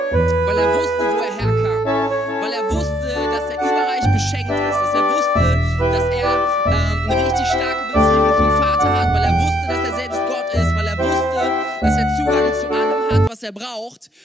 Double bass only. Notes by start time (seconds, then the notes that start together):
0.12 E2
1.40 A1
2.70 D2
4.02 G1
5.36 E1
6.65 E1
7.94 D2
8.37 D2
8.80 F#1
9.03 E1
9.24 E2
10.54 E2
11.82 D2
13.11 G1